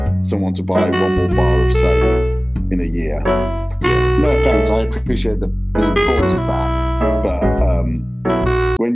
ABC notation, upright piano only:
X:1
M:3/4
L:1/8
Q:"Swing" 1/4=144
K:Bmix
V:1 name="Upright piano"
z3 [G,CFBd] z2 | z3 [F,B,EAc] z2 | z3 [F,B,EAc] z2 | z3 [A,DGce] z2 |
z3 [E,A,DGB] z [F,B,EAc] | z3 [A,DGce] z [G,CFBd] | z3 [F,B,EAc] z2 |]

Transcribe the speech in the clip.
someone to buy one more bar of soap in a year. Yeah. No offense, I appreciate the, the importance of that, but um, when